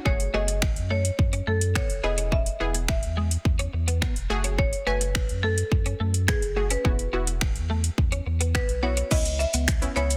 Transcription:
0.05 0.29 F#1 loud
0.05 0.29 A3 medium
0.05 0.17 C#4 medium
0.05 0.29 F#4 medium
0.05 0.29 G#4 medium
0.05 0.35 C#5 medium
0.05 kick loud
0.20 closed hi-hat medium
0.34 0.78 F#1 medium
0.34 1.26 A3 medium
0.34 0.46 B3 medium
0.34 1.26 F#4 medium
0.34 1.26 G#4 medium
0.34 0.92 D#5 medium
0.48 muted clean electric guitar stroke soft
0.48 closed hi-hat medium
0.62 finger snap loud
0.62 kick loud
0.76 1.11 F#2 medium
0.76 closed hi-hat soft
0.90 1.02 A3 medium
0.90 1.49 C#5 medium
1.05 closed hi-hat medium
1.19 1.42 F#2 loud
1.19 muted clean electric guitar stroke soft
1.19 kick loud
1.33 1.45 C#4 medium
1.33 closed hi-hat soft
1.47 1.82 F#2 medium
1.47 1.59 A3 medium
1.47 1.76 A4 medium
1.61 closed hi-hat medium
1.75 1.87 B3 medium
1.75 2.05 C#5 medium
1.75 finger snap loud
1.75 kick loud
1.89 2.01 F#1 medium
1.89 closed hi-hat medium
2.03 2.49 E1 loud
2.03 2.50 B3 medium
2.03 2.50 E4 medium
2.03 2.50 G#4 medium
2.03 2.30 D#5 loud
2.03 muted clean electric guitar stroke soft
2.18 2.30 C#4 medium
2.18 closed hi-hat medium
2.32 2.44 C#4 medium
2.32 2.85 E5 loud
2.32 kick loud
2.46 closed hi-hat medium
2.60 3.04 E1 medium
2.60 3.53 B3 medium
2.60 2.72 B3 medium
2.60 3.53 E4 medium
2.60 3.53 G#4 medium
2.74 muted clean electric guitar stroke soft
2.74 closed hi-hat medium
2.88 4.26 E5 medium
2.88 finger snap loud
2.88 kick loud
3.03 3.37 E2 medium
3.03 closed hi-hat soft
3.17 3.29 G#3 medium
3.31 closed hi-hat medium
3.45 3.68 E2 loud
3.45 kick loud
3.59 3.71 C#4 medium
3.59 closed hi-hat soft
3.73 4.08 E2 medium
3.73 muted clean electric guitar stroke soft
3.88 3.99 B3 medium
3.88 closed hi-hat medium
4.02 4.13 B3 medium
4.02 finger snap loud
4.02 kick loud
4.16 4.27 E1 medium
4.16 closed hi-hat medium
4.30 4.76 F#1 medium
4.30 4.76 A3 medium
4.30 4.76 F#4 medium
4.30 4.76 G#4 loud
4.30 muted clean electric guitar stroke soft
4.44 4.56 C#4 medium
4.44 closed hi-hat medium
4.58 4.70 C#4 medium
4.58 4.85 C#5 loud
4.58 kick loud
4.73 closed hi-hat medium
4.86 5.31 F#1 medium
4.86 5.79 A3 medium
4.86 4.98 B3 medium
4.86 5.79 F#4 medium
4.86 5.45 B4 loud
4.86 5.79 G#5 medium
5.01 muted clean electric guitar stroke soft
5.01 closed hi-hat medium
5.15 finger snap loud
5.15 kick loud
5.29 5.64 F#2 medium
5.29 closed hi-hat medium
5.43 5.55 A3 medium
5.43 6.24 A4 medium
5.58 closed hi-hat medium
5.72 5.95 F#2 loud
5.72 muted clean electric guitar stroke soft
5.72 kick loud
5.86 5.98 C#4 medium
5.86 closed hi-hat soft
6.00 6.34 F#2 loud
6.00 6.12 A3 medium
6.14 closed hi-hat medium
6.28 6.40 B3 medium
6.28 6.72 G#4 medium
6.28 finger snap loud
6.28 kick loud
6.42 6.77 F#1 medium
6.42 closed hi-hat medium
6.56 6.79 A3 medium
6.56 6.80 F#4 medium
6.56 6.80 G#4 medium
6.56 muted clean electric guitar stroke soft
6.70 6.82 C#4 medium
6.70 7.52 B4 medium
6.70 closed hi-hat medium
6.84 7.08 E1 loud
6.84 7.08 B3 medium
6.84 6.97 C#4 medium
6.84 7.08 E4 medium
6.84 7.08 F#4 medium
6.84 kick loud
6.99 closed hi-hat medium
7.13 7.57 E1 medium
7.13 8.05 B3 medium
7.13 7.25 B3 medium
7.13 8.06 E4 medium
7.13 8.06 F#4 medium
7.27 muted clean electric guitar stroke soft
7.27 closed hi-hat medium
7.41 finger snap loud
7.41 kick loud
7.56 7.90 E2 medium
7.56 closed hi-hat medium
7.70 7.82 A3 medium
7.84 closed hi-hat medium
7.98 8.21 E2 loud
7.98 kick loud
8.12 8.24 C#4 medium
8.12 closed hi-hat soft
8.26 8.61 E2 loud
8.26 muted clean electric guitar stroke soft
8.41 8.52 B3 medium
8.41 closed hi-hat medium
8.55 8.66 B3 medium
8.55 8.67 B4 medium
8.55 finger snap loud
8.55 kick loud
8.69 9.03 B1 medium
8.69 closed hi-hat medium
8.83 9.06 B3 medium
8.83 9.06 E4 medium
8.83 9.06 F#4 medium
8.83 9.12 C#5 loud
8.83 muted clean electric guitar stroke soft
8.97 9.09 C#4 medium
8.97 closed hi-hat medium
9.11 9.46 C#2 loud
9.11 9.69 B3 medium
9.11 9.69 C#4 medium
9.11 9.23 C#4 medium
9.11 9.69 E4 medium
9.11 9.40 D#5 loud
9.11 kick loud
9.11 crash medium
9.11 shaker medium
9.25 closed hi-hat medium
9.25 shaker medium
9.39 9.98 E5 loud
9.39 muted clean electric guitar stroke soft
9.39 shaker medium
9.54 9.88 C#2 medium
9.54 9.66 B3 medium
9.54 closed hi-hat medium
9.54 shaker medium
9.68 finger snap loud
9.68 kick loud
9.68 shaker medium
9.82 9.93 B3 medium
9.82 9.94 C#4 medium
9.82 9.94 E4 medium
9.82 closed hi-hat soft
9.82 shaker medium
9.96 10.17 C#2 medium
9.96 10.17 B3 medium
9.96 10.17 C#4 medium
9.96 10.08 C#4 medium
9.96 10.17 E4 medium
9.96 10.17 C#5 medium
9.96 shaker medium
10.10 closed hi-hat medium
10.10 shaker medium

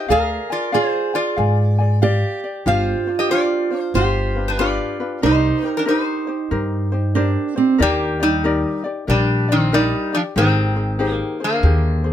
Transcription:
0.00 0.11 D#5 medium
0.08 0.36 D2 medium
0.08 0.51 G#4 medium
0.08 0.49 G#4 medium
0.08 0.74 A#4 loud
0.08 0.50 D5 medium
0.08 0.50 F5 medium
0.08 0.52 F5 loud
0.08 0.49 G#5 medium
0.50 0.73 F4 medium
0.50 0.71 G#4 soft
0.50 0.72 D5 soft
0.50 0.76 D5 medium
0.50 0.72 G#5 soft
0.72 1.12 F4 medium
0.72 1.14 G#4 medium
0.72 2.02 G#4 medium
0.72 1.17 C5 medium
0.72 1.13 D5 medium
0.72 1.14 F5 medium
0.72 1.13 G#5 medium
1.14 2.39 F4 medium
1.14 1.36 G#4 soft
1.14 1.37 D5 soft
1.14 2.40 D5 medium
1.14 1.38 G#5 medium
1.37 2.21 G#2 loud
1.37 1.79 G#4 medium
1.37 1.79 D5 medium
1.37 1.78 F5 medium
1.37 1.77 G#5 medium
1.79 2.03 G#4 soft
1.79 2.02 D5 soft
1.79 2.02 G#5 soft
2.02 2.69 G4 loud
2.02 2.43 D5 loud
2.02 2.43 F5 medium
2.44 2.65 D5 medium
2.66 2.93 G1 medium
2.66 3.07 D4 medium
2.66 3.07 F4 medium
2.66 3.99 F4 medium
2.66 3.07 G4 medium
2.66 3.06 C5 medium
2.66 3.17 C5 medium
2.66 3.18 F5 loud
3.07 3.30 D4 soft
3.07 3.30 F4 soft
3.07 3.30 C5 soft
3.19 3.30 G4 medium
3.19 3.31 D#5 medium
3.30 3.72 D4 medium
3.30 3.71 F4 medium
3.30 3.92 F4 medium
3.30 3.71 G4 medium
3.30 3.69 C5 medium
3.30 3.81 D5 medium
3.70 3.95 D4 soft
3.70 3.95 F4 soft
3.70 3.94 C5 soft
3.81 3.95 C5 medium
3.94 4.78 G1 loud
3.94 4.36 D4 medium
3.94 4.45 F4 medium
3.94 4.35 F4 medium
3.94 4.36 G4 medium
3.94 5.19 G4 medium
3.94 4.49 C5 medium
4.35 4.59 D4 soft
4.35 4.59 F4 soft
4.35 4.59 B4 soft
4.48 4.59 D4 medium
4.48 4.60 B4 medium
4.59 5.01 D4 medium
4.59 5.00 F4 medium
4.59 5.20 F4 medium
4.59 5.00 G4 medium
4.59 4.99 B4 medium
4.59 5.23 D5 medium
5.00 5.23 D4 soft
5.00 5.23 F4 soft
5.00 5.23 B4 medium
5.22 5.50 C2 medium
5.22 5.63 D#4 medium
5.22 7.21 D#4 medium
5.22 5.73 D#4 medium
5.22 5.63 G4 medium
5.22 5.64 A#4 medium
5.22 5.77 C5 medium
5.22 5.62 C5 medium
5.63 5.85 D#4 soft
5.63 5.86 G4 soft
5.63 5.86 C5 soft
5.77 5.83 D4 medium
5.77 5.82 A#4 medium
5.85 6.28 D#4 medium
5.85 6.27 G4 medium
5.85 6.27 A#4 medium
5.85 6.26 C5 medium
5.85 7.57 C5 medium
5.90 7.54 D#4 medium
6.27 6.50 D#4 soft
6.27 6.51 G4 soft
6.27 6.51 C5 soft
6.51 7.35 G2 medium
6.51 6.92 D#4 medium
6.51 6.92 G4 medium
6.51 6.92 A#4 medium
6.51 6.91 C5 medium
6.92 7.16 D#4 soft
6.92 7.15 G4 soft
6.92 7.15 C5 medium
7.15 7.57 D4 medium
7.15 7.56 G4 medium
7.15 7.56 A#4 medium
7.15 7.55 C5 medium
7.56 7.79 C4 medium
7.56 7.78 D#4 soft
7.56 7.79 G4 medium
7.56 7.79 C5 medium
7.78 8.63 D#2 medium
7.78 8.20 D#4 medium
7.78 8.20 G4 medium
7.78 8.23 G4 loud
7.78 8.20 A#4 medium
7.78 8.19 D5 medium
7.83 8.20 A#3 medium
8.20 8.82 G3 medium
8.20 8.44 D#4 soft
8.20 8.82 D#4 medium
8.20 8.44 G4 soft
8.20 8.43 D5 soft
8.44 8.84 D#4 medium
8.44 8.84 G4 medium
8.44 8.85 A#4 medium
8.44 8.83 D5 medium
8.84 9.08 D#4 soft
8.84 9.07 G4 soft
8.84 9.07 D5 medium
9.07 9.91 A#1 loud
9.07 9.47 G3 medium
9.07 9.51 D4 loud
9.07 9.49 G4 medium
9.07 9.48 A#4 medium
9.07 9.47 D5 medium
9.48 9.74 C4 medium
9.48 9.72 D#4 soft
9.48 9.72 G4 medium
9.48 9.72 D5 medium
9.53 9.72 D#3 medium
9.72 10.11 G3 medium
9.72 10.13 D#4 medium
9.72 10.15 D#4 loud
9.72 10.12 G4 medium
9.72 10.13 A#4 medium
9.72 10.12 D5 medium
10.13 10.21 F3 medium
10.13 10.20 D4 medium
10.13 10.35 G4 medium
10.13 10.36 D5 medium
10.36 11.19 G#1 medium
10.36 11.38 D#3 medium
10.36 11.13 C4 loud
10.36 10.77 D#4 medium
10.36 10.77 G4 medium
10.36 10.76 G#4 medium
10.36 10.75 C5 medium
10.76 10.98 D#4 soft
10.76 10.98 G#4 soft
10.76 10.99 C5 medium
10.99 11.40 D#4 medium
10.99 11.40 G4 medium
10.99 11.40 G#4 medium
10.99 11.39 C5 medium
11.13 11.44 A#3 loud
11.40 11.64 G#4 soft
11.40 11.63 C5 medium
11.44 12.12 D3 medium
11.44 12.12 A#3 medium
11.63 12.12 D#2 loud
11.63 12.04 G4 medium
11.63 12.04 G#4 medium
11.63 12.03 C5 medium
12.04 12.12 G#4 soft
12.04 12.12 C5 medium

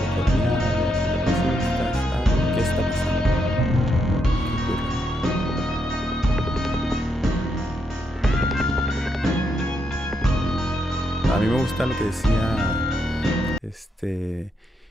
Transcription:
0.00 0.22 F#1 medium
0.00 0.27 D#3 medium
0.00 0.27 A#3 medium
0.00 0.30 D#4 medium
0.00 0.26 D#5 medium
0.08 0.16 C#4 medium
0.16 0.24 C#4 medium
0.27 0.54 F1 medium
0.27 1.93 F2 medium
0.27 0.37 D#4 medium
0.27 0.60 D#5 medium
0.27 kick loud
0.27 closed hi-hat medium
0.37 0.44 D#4 medium
0.44 0.52 D#4 medium
0.53 0.60 D#4 medium
0.60 0.88 F1 medium
0.60 1.26 D#4 medium
0.60 0.68 D#4 medium
0.60 0.93 C5 medium
0.60 closed hi-hat medium
0.68 0.75 D#4 medium
0.75 0.83 D#4 medium
0.84 0.91 D#4 medium
0.91 1.21 F1 medium
0.91 0.99 D#4 medium
0.91 1.26 C#5 medium
0.91 closed hi-hat medium
0.99 1.06 D#4 medium
1.07 1.14 D#4 medium
1.15 1.22 D#4 medium
1.23 1.54 F1 medium
1.23 1.27 D#4 medium
1.23 2.58 D#4 medium
1.23 1.34 F4 loud
1.23 1.92 C5 medium
1.23 snare medium
1.23 closed hi-hat medium
1.34 1.42 F4 medium
1.42 1.50 F4 medium
1.50 1.57 F4 medium
1.58 1.87 D#1 medium
1.58 2.91 C4 medium
1.58 1.66 F4 medium
1.58 closed hi-hat medium
1.67 1.74 F4 medium
1.74 1.81 F4 medium
1.81 1.89 F4 medium
1.92 2.20 C2 medium
1.92 3.58 G#3 medium
1.92 2.28 G#4 medium
1.92 2.59 A#4 medium
1.92 closed hi-hat medium
2.26 2.53 F1 medium
2.26 3.92 F2 medium
2.26 2.35 D#4 loud
2.26 kick loud
2.26 closed hi-hat medium
2.35 2.43 D#4 medium
2.44 2.50 D#4 medium
2.51 2.58 D#4 medium
2.59 2.87 F1 medium
2.59 2.65 D#4 medium
2.59 3.24 D#4 medium
2.59 closed hi-hat medium
2.65 2.72 D#4 medium
2.73 2.80 D#4 medium
2.80 2.88 D#4 medium
2.88 2.95 D#4 medium
2.88 closed hi-hat medium
2.92 3.20 F1 medium
2.92 3.56 C4 medium
2.92 3.03 D#4 medium
3.03 3.11 D#4 medium
3.12 3.18 D#4 medium
3.18 3.25 D#4 medium
3.25 3.53 F1 medium
3.25 4.25 D#4 medium
3.25 3.33 D#4 medium
3.25 3.91 C5 medium
3.25 kick medium
3.25 snare medium
3.34 3.39 D#4 medium
3.40 3.47 D#4 medium
3.48 3.55 D#4 medium
3.57 3.86 D#1 medium
3.57 4.24 C4 medium
3.57 high tom medium
3.74 mid tom medium
3.92 4.19 F1 medium
3.92 4.25 G#3 medium
3.92 4.25 D#5 medium
3.92 mid tom medium
4.08 floor tom medium
4.24 6.20 D#1 medium
4.24 5.90 D#2 medium
4.24 5.24 C#5 medium
4.24 kick medium
4.24 crash medium
4.57 5.22 D#4 medium
4.57 closed hi-hat medium
4.90 6.57 F#3 medium
4.90 closed hi-hat medium
5.23 5.89 D#4 medium
5.23 6.20 D#5 medium
5.23 snare medium
5.23 closed hi-hat medium
5.57 7.57 A#3 medium
5.57 closed hi-hat medium
5.90 6.56 D#4 medium
5.90 closed hi-hat soft
6.23 8.20 D#1 medium
6.23 7.91 D#2 medium
6.23 6.95 D#5 medium
6.23 kick loud
6.23 closed hi-hat medium
6.56 7.23 D#4 medium
6.56 closed hi-hat medium
6.90 8.24 F#3 medium
6.90 closed hi-hat soft
7.24 7.89 D#4 medium
7.24 kick medium
7.24 snare medium
7.24 closed hi-hat medium
7.57 8.24 A#3 medium
7.57 closed hi-hat soft
7.90 8.24 D#4 medium
7.90 closed hi-hat medium
8.23 10.20 C#2 medium
8.23 9.91 A#2 medium
8.23 8.87 F5 medium
8.23 kick medium
8.23 closed hi-hat medium
8.57 9.23 F4 medium
8.57 closed hi-hat medium
8.90 10.24 A#3 medium
8.90 9.24 F#5 medium
8.90 closed hi-hat soft
9.25 9.89 F4 medium
9.25 9.59 G#5 medium
9.25 snare loud
9.25 closed hi-hat medium
9.58 10.25 C#4 medium
9.58 9.90 G#5 medium
9.58 closed hi-hat medium
9.91 10.24 F4 medium
9.91 10.26 G#5 medium
9.91 closed hi-hat medium
10.24 12.20 F1 medium
10.24 11.91 F2 medium
10.24 11.25 D#5 medium
10.24 kick medium
10.24 closed hi-hat medium
10.58 11.23 D#4 medium
10.58 closed hi-hat medium
10.91 12.24 G#3 medium
10.91 closed hi-hat soft
11.24 11.90 D#4 medium
11.24 11.96 C5 medium
11.24 kick medium
11.24 snare medium
11.24 closed hi-hat medium
11.57 12.24 C4 medium
11.57 closed hi-hat medium
11.90 12.56 D#4 medium
11.90 closed hi-hat soft
12.23 13.58 D#1 medium
12.23 13.58 D#2 medium
12.23 12.58 D#5 medium
12.23 12.59 D#5 medium
12.23 kick medium
12.23 closed hi-hat medium
12.57 13.23 D#4 medium
12.57 12.91 C5 medium
12.57 12.91 F5 medium
12.57 closed hi-hat medium
12.91 13.58 F#3 medium
12.91 13.24 C#5 medium
12.91 13.26 F#5 medium
12.91 closed hi-hat medium
13.23 13.58 D#4 medium
13.23 13.58 C5 medium
13.23 13.58 A#5 medium
13.23 snare medium
13.23 closed hi-hat medium

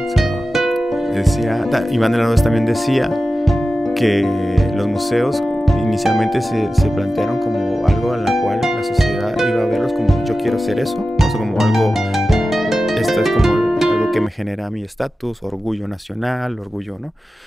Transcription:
0.00 1.65 B3 medium
0.00 0.54 F4 medium
0.00 0.17 F5 medium
0.16 0.84 G2 medium
0.16 0.53 D#5 medium
0.16 kick medium
0.54 1.28 F4 medium
0.54 1.98 B4 medium
0.92 2.37 D4 medium
1.27 1.94 G2 medium
1.27 2.02 F4 medium
1.27 kick medium
1.65 3.52 B3 medium
2.02 2.74 F4 medium
2.37 3.04 G2 medium
2.37 3.10 D4 medium
2.37 kick medium
2.75 3.49 F4 medium
3.11 4.59 D4 medium
3.47 4.15 G2 medium
3.47 4.23 F4 medium
3.47 kick medium
3.85 6.04 B3 medium
4.23 4.95 F4 medium
4.58 5.25 G2 medium
4.58 5.33 D4 medium
4.58 kick medium
4.96 5.69 F4 medium
5.33 6.80 D4 medium
5.68 6.35 G2 medium
5.68 6.44 F4 medium
5.68 kick medium
6.06 7.85 B3 medium
6.06 8.22 G5 medium
6.44 7.17 F4 medium
6.78 7.46 G2 medium
6.78 7.53 D4 medium
6.78 kick medium
7.17 7.90 F4 medium
7.54 7.86 D4 medium
7.88 8.56 G2 medium
7.88 8.62 F4 medium
7.88 kick medium
8.27 10.46 B3 medium
8.27 8.62 G5 medium
8.62 9.36 F4 medium
8.62 8.98 F5 medium
8.97 9.65 G2 medium
8.97 9.36 D#5 medium
8.97 kick medium
9.36 10.09 F4 medium
9.36 10.81 B4 medium
9.72 12.25 D4 medium
10.08 10.75 G2 medium
10.08 10.83 F4 medium
10.08 kick medium
10.47 12.26 B3 medium
10.85 12.27 F4 medium
11.19 11.55 B2 medium
11.19 11.38 A#5 medium
11.19 kick medium
11.56 11.93 A2 medium
11.60 11.76 A#5 medium
11.74 11.92 G5 medium
11.93 12.28 G2 medium
11.93 12.12 F5 medium
12.14 12.31 G5 medium
12.29 12.95 F2 medium
12.29 14.27 F3 medium
12.29 12.66 A3 medium
12.29 13.38 D#4 medium
12.29 13.03 F4 medium
12.29 12.49 F5 medium
12.29 kick medium
12.52 12.68 D#5 medium
12.67 14.27 A3 medium
12.72 12.87 C5 medium
12.88 13.04 D#5 medium
13.04 14.27 F4 medium
13.04 13.23 C5 medium
13.25 13.41 G4 medium
13.39 14.05 F2 medium
13.39 13.76 D#4 medium
13.39 kick medium
13.44 13.77 F4 medium
13.77 14.13 D#4 medium
13.81 14.27 F4 medium
14.14 14.27 D#4 medium

